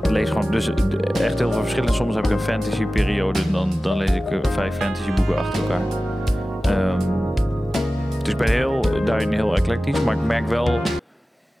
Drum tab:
HH |x-x-x-x-x-x-|x-x-x-x-x-x-|x-x-x-x-x-x-|x-x-x-x-x-x-|
SD |------o-----|------o-----|------o-----|------o-----|
FT |------------|------------|------------|------------|
BD |o---o-----o-|o---o-----o-|o---o-----o-|o---o-----o-|

HH |x-x-x-------|
SD |------o----o|
FT |----------o-|
BD |o---o-------|